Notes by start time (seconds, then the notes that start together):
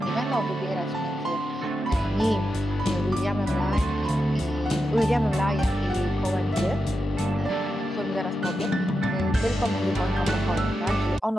0.02 D6
0.07 D3 A3 C4 F#4 A4
0.33 B5
0.95 A5
1.25 C6
1.61 D3 A3 C4 F#4 A4
1.86 B5
1.92 G1 G3 B3 D4 E4, kick, closed hi-hat
1.96 B4
2.20 G1 A5, closed hi-hat
2.54 G1, closed hi-hat
2.79 B5
2.85 G1, snare, closed hi-hat
3.12 D6
3.16 G1, closed hi-hat
3.47 C#2 G3 D4 E4 B4, closed hi-hat
3.73 C6
3.78 D2 D3 A3 C4 F#4 A4, kick, closed hi-hat
4.05 B5, closed hi-hat
4.09 D2
4.39 D2, closed hi-hat
4.65 F#5
4.70 D2, snare, closed hi-hat
4.98 A5, closed hi-hat
5.02 D2
5.32 D2 D3 A3 C4 F#4 A4, closed hi-hat
5.59 G2 D3 G5
5.63 G1 G3 A#3 D4 G4 A4, kick, closed hi-hat
5.90 F#5
5.94 G1, closed hi-hat
6.25 G1, closed hi-hat
6.52 E5, closed hi-hat
6.57 G1, snare
6.86 G1, closed hi-hat
7.17 G1 G3 A#3 D4 A4, closed hi-hat
7.45 G2 D3 G3 D5
7.50 A#3 D4 G4 A4
8.43 F#6, snare
8.59 snare
8.72 A6, high tom
8.88 mid tom
9.02 G3 A#3 D4 A4 A6, mid tom
9.19 floor tom
9.33 G1 G3 A3 D4 G4 A4 G6, kick, crash
9.65 G2, ride
9.95 G1 G3 A3 D4 G4 A4, ride
10.16 G6
10.26 G1 G3 A3 D4 G4 A4 F#6, snare, ride
10.56 G1 E6, ride
10.86 G1 G3 A3 D4 G4 A4, ride
10.90 D6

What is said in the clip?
nie będą wybierać między nim, Williamem Langiem i Williamem Lajem i Kołędzy, którym zaraz powiem, tylko między wojną a pokojem, tak? Czyli on